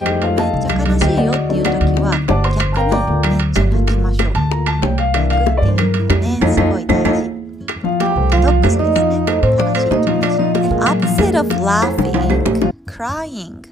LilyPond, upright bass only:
\new Staff \with { instrumentName = "Upright bass" } { \clef bass \time 4/4 \key f \mixolydian \tempo 4 = 189 f,4. c,4. d,4~ | d,4. d,4. g,,4~ | g,,4. d,4. g,,4~ | g,,4. d,4. c,4~ |
c,4. g,4. f,4 | f,8 f,8 r8 f,8 f,8 r4. | r4. c,4. f,4~ | f,4. a,4. bes,4~ |
bes,4. bes,4. f,4~ | f,4. c,4. bes,,4 | }